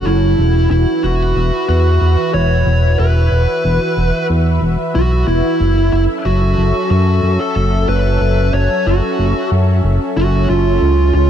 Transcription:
0.00 0.35 F#3 medium
0.00 0.35 C#4 medium
0.00 5.56 F#4 medium
0.00 0.34 A4 medium
0.06 0.36 F#1 medium
0.06 0.67 E4 medium
0.38 0.68 E1 loud
0.38 5.56 E3 medium
0.38 5.56 B4 medium
0.38 10.78 E5 medium
0.71 0.86 E1 loud
0.71 1.01 E4 medium
1.03 1.34 E1 medium
1.03 1.68 F#4 medium
1.36 1.51 E1 medium
1.69 1.99 E2 loud
1.69 2.30 F#4 medium
2.02 2.17 E2 medium
2.34 2.64 E1 medium
2.34 2.99 C#5 loud
2.67 2.97 E1 loud
2.99 3.29 E1 medium
2.99 4.26 B4 loud
3.32 3.47 E1 medium
3.65 3.80 E1 loud
3.97 4.12 E1 medium
4.30 4.60 E2 medium
4.62 4.77 E1 medium
4.95 5.25 B1 medium
4.95 5.27 F#4 medium
5.28 5.43 E1 medium
5.28 5.92 E4 medium
5.60 5.90 F#1 loud
5.60 10.78 F#3 medium
5.60 11.29 C#4 medium
5.60 10.78 A4 medium
5.93 6.08 F#1 medium
5.93 6.02 E4 medium
6.25 6.55 F#1 medium
6.25 6.90 F#4 medium
6.58 6.73 F#1 medium
6.91 7.21 F#2 medium
6.91 7.41 F#4 medium
7.23 7.38 F#2 medium
7.40 7.88 A4 loud
7.56 7.86 F#1 medium
7.89 8.18 F#1 loud
7.89 8.54 B4 loud
8.21 8.51 F#1 medium
8.54 8.69 F#1 medium
8.54 8.87 C#5 loud
8.87 9.01 F#1 loud
8.87 9.48 F#4 medium
9.19 9.34 F#1 medium
9.52 9.81 F#2 medium
9.84 9.99 F#1 medium
10.17 10.47 F#1 loud
10.17 10.47 F#4 loud
10.49 10.79 F#1 medium
10.49 11.13 F4 loud
10.82 11.12 C#2 loud
10.82 11.29 C#3 medium
10.82 11.29 G#4 medium
10.82 11.29 F5 medium
11.15 11.29 C#2 loud
11.15 11.29 F4 loud

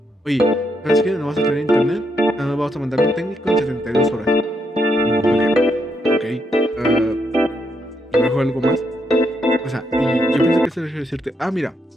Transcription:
0.40 0.53 A3 medium
0.40 0.53 D4 medium
0.40 0.53 F4 medium
0.40 0.53 A4 medium
0.40 0.67 B4 loud
0.89 1.01 A3 medium
0.89 1.01 D4 medium
0.89 1.01 F4 medium
0.89 1.16 A4 medium
0.89 1.01 A4 medium
1.37 1.50 A3 medium
1.37 1.50 D4 medium
1.37 1.50 F4 medium
1.37 1.63 A4 medium
1.37 1.50 A4 medium
1.69 1.82 A3 medium
1.69 1.82 D4 medium
1.69 2.15 F4 medium
1.69 1.82 F4 medium
1.69 1.82 A4 loud
2.18 2.30 A3 medium
2.18 2.30 D4 medium
2.18 2.30 F4 medium
2.18 2.30 A4 medium
2.98 3.11 A3 medium
2.98 3.11 D4 medium
2.98 3.11 F4 medium
2.98 3.11 A4 medium
2.98 3.25 B4 loud
3.47 3.59 A3 medium
3.47 3.59 D4 medium
3.47 3.59 F4 medium
3.47 3.74 A4 medium
3.47 3.59 A4 medium
3.95 4.08 A3 medium
3.95 4.08 D4 medium
3.95 4.08 F4 medium
3.95 4.21 A4 medium
3.95 4.08 A4 medium
4.27 4.40 A3 medium
4.27 4.40 D4 medium
4.27 4.40 F4 medium
4.27 4.40 A4 medium
4.76 5.20 A3 medium
4.76 5.20 D4 medium
4.76 5.20 F4 medium
4.76 5.20 A4 medium
5.23 5.53 A3 medium
5.23 5.54 D4 medium
5.23 5.54 F4 medium
5.23 5.38 F4 medium
5.23 5.54 A4 medium
5.56 5.69 B3 medium
5.56 5.69 D4 medium
5.56 5.69 E4 medium
5.56 5.69 G4 loud
5.56 5.83 B4 loud
6.05 6.17 B3 medium
6.05 6.17 D4 medium
6.05 6.17 E4 medium
6.05 6.17 G4 medium
6.05 6.32 A4 medium
6.52 6.66 B3 medium
6.52 6.66 D4 medium
6.52 6.66 E4 medium
6.52 6.66 G4 medium
6.52 6.79 A4 medium
6.85 6.98 B3 medium
6.85 6.98 D4 medium
6.85 6.98 E4 medium
6.85 7.32 E4 medium
6.85 6.98 G4 loud
7.34 7.46 B3 medium
7.34 7.46 D4 medium
7.34 7.46 E4 medium
7.34 7.46 G4 medium
8.14 8.27 B3 medium
8.14 8.27 C4 medium
8.14 8.27 E4 medium
8.14 8.27 A4 loud
8.14 8.41 B4 loud
8.63 8.75 B3 medium
8.63 8.75 C4 medium
8.63 8.75 E4 medium
8.63 8.90 A4 medium
8.63 8.75 A4 medium
9.11 9.24 B3 medium
9.11 9.24 C4 medium
9.11 9.24 E4 medium
9.11 9.37 A4 medium
9.11 9.24 A4 medium
9.43 9.56 B3 medium
9.43 9.56 C4 medium
9.43 9.56 E4 medium
9.43 9.56 A4 loud
9.92 10.36 B3 medium
9.92 10.36 C4 medium
9.92 10.36 E4 medium
9.92 10.36 A4 medium
10.40 10.65 B3 medium
10.40 10.65 C4 medium
10.40 10.54 E4 medium
10.40 10.65 E4 medium
10.40 10.65 A4 medium

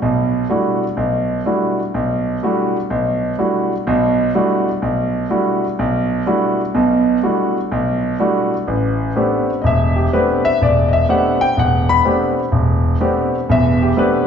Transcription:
0.02 0.43 B1 medium
0.02 0.43 B2 medium
0.49 0.83 G3 soft
0.49 0.83 A3 medium
0.49 0.83 D4 soft
0.49 0.83 E4 medium
0.49 0.83 F#4 medium
0.97 1.39 B1 medium
1.46 1.79 G3 medium
1.46 1.79 A3 soft
1.46 1.79 D4 soft
1.46 1.79 E4 soft
1.46 1.80 F#4 medium
1.94 2.36 B1 medium
2.43 2.76 G3 medium
2.43 2.76 A3 soft
2.43 2.76 D4 medium
2.43 2.76 E4 soft
2.43 2.76 F#4 medium
2.90 3.32 B1 medium
3.38 3.71 G3 soft
3.38 3.72 A3 soft
3.38 3.72 D4 soft
3.38 3.72 E4 soft
3.38 3.72 F#4 medium
3.87 4.28 B1 medium
3.87 4.28 B2 medium
4.35 4.68 G3 medium
4.35 4.68 A3 medium
4.35 4.68 D4 medium
4.35 4.68 E4 soft
4.35 4.68 F#4 medium
4.82 5.24 B1 medium
5.30 5.64 G3 medium
5.30 5.64 A3 soft
5.30 5.64 D4 soft
5.30 5.64 E4 soft
5.30 5.64 F#4 medium
5.79 6.21 B1 medium
6.26 6.60 G3 medium
6.26 6.60 A3 medium
6.26 6.60 D4 medium
6.26 6.60 E4 medium
6.26 6.60 F#4 medium
6.75 7.17 B1 medium
6.75 7.17 B2 medium
7.23 7.56 G3 medium
7.23 7.56 A3 soft
7.23 7.57 D4 soft
7.23 7.57 E4 soft
7.23 7.57 F#4 medium
7.72 8.13 B1 medium
8.19 8.53 G3 medium
8.19 8.53 A3 medium
8.19 8.53 D4 medium
8.19 8.53 E4 medium
8.19 8.53 F#4 medium
8.68 9.09 A1 medium
9.16 9.49 A3 medium
9.16 9.49 B3 soft
9.16 9.49 C4 soft
9.16 9.50 D4 soft
9.16 9.50 G4 medium
9.62 10.06 E1 medium
9.62 9.65 D#5 medium
9.67 9.96 E5 medium
9.96 10.12 G4 medium
10.13 10.46 A3 medium
10.13 10.46 B3 soft
10.13 10.46 C4 soft
10.13 10.46 D4 soft
10.13 10.46 G4 medium
10.13 10.43 B4 medium
10.45 10.60 E5 medium
10.61 11.03 E1 medium
10.61 10.92 D5 medium
10.88 10.91 D#5 medium
10.93 11.09 E5 medium
11.09 11.42 A3 medium
11.09 11.42 B3 medium
11.09 11.42 C4 soft
11.09 11.42 D4 medium
11.09 11.42 G4 medium
11.09 11.40 F#5 medium
11.41 11.57 G5 loud
11.57 11.99 E1 medium
11.57 11.89 F#5 medium
11.89 11.99 B5 loud
12.05 12.38 A3 medium
12.05 12.38 B3 medium
12.05 12.38 C4 medium
12.05 12.39 D4 soft
12.05 12.39 G4 medium
12.52 12.94 E1 medium
13.01 13.34 A3 medium
13.01 13.34 B3 medium
13.01 13.35 C4 medium
13.01 13.34 D4 soft
13.01 13.35 G4 medium
13.49 13.91 E1 medium
13.49 13.91 E2 medium
13.49 13.81 E5 medium
13.82 13.96 G4 medium
13.97 14.27 A3 medium
13.97 14.27 B3 medium
13.97 14.27 C4 soft
13.97 14.27 D4 soft
13.97 14.27 G4 medium
13.97 14.27 B4 medium

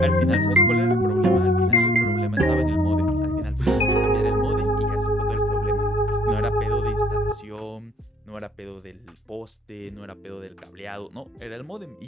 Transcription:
0.00 0.32 F2 medium
0.00 0.60 D#3 medium
0.00 0.60 C#4 medium
0.00 0.60 G4 medium
0.00 0.23 C5 loud
0.00 0.60 C5 medium
0.21 0.34 C4 medium
0.32 0.66 G2 medium
0.32 0.54 D#4 medium
0.56 0.91 F4 loud
0.66 1.00 A#2 loud
0.91 1.68 F#4 loud
1.01 1.35 G#2 medium
1.24 1.35 F#3 medium
1.24 1.35 C4 medium
1.24 1.36 F4 medium
1.36 1.70 F#2 medium
1.70 2.04 A#2 medium
1.70 1.95 F4 medium
1.96 2.27 F4 medium
2.05 2.39 G#2 medium
2.37 2.74 D#2 medium
2.37 2.60 D#3 medium
2.37 2.41 C#4 medium
2.37 2.60 C#4 medium
2.37 2.61 G4 medium
2.37 2.61 C5 medium
2.43 3.41 D#4 medium
2.74 3.08 F2 medium
3.08 3.30 C#2 medium
3.32 3.38 C#2 soft
3.42 3.77 C2 medium
3.67 3.70 G#3 medium
3.67 3.78 C4 medium
3.67 3.78 F#4 medium
3.67 3.78 A#4 medium
3.71 8.01 G#3 medium
3.77 7.30 G#1 medium
3.77 7.32 G#4 medium
3.88 8.10 F#4 medium
3.96 8.13 A#4 medium

